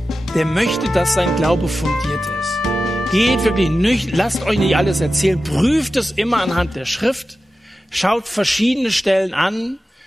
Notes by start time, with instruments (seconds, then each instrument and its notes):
Already playing: upright bass A#1
0.09 snare
0.28 upright bass D2, trumpet E4, kick, hi-hat pedal, ride
0.47 upright bass A#1
0.66 upright bass A1, hollow-body jazz guitar A#3 D4 A4 C5, trumpet F4
0.83 upright bass C2, trumpet A4, kick, ride
1.26 hollow-body jazz guitar A#3 D4 A4 C5, snare
1.44 upright bass A#1, kick, hi-hat pedal, ride
1.85 trumpet C5, snare, ride
2.04 upright bass G1, trumpet D5, kick, ride
2.64 upright bass A1, hollow-body jazz guitar G3 A#3 F4 A4, kick, hi-hat pedal, ride
2.85 snare
3.06 snare, ride
3.27 upright bass A#1, hollow-body jazz guitar G3 A#3 F4 A4, kick, ride
3.91 upright bass C2, snare, hi-hat pedal
4.13 snare
4.35 snare
4.56 upright bass D2, hollow-body jazz guitar D3 F3 C4 E4, kick, crash
6.36 snare
6.47 snare
6.58 kick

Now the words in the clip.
der möchte, dass sein Glaube fundiert ist. Geht wirklich nicht, lasst euch nicht alles erzählen, prüft es immer anhand der Schrift, schaut verschiedene Stellen an,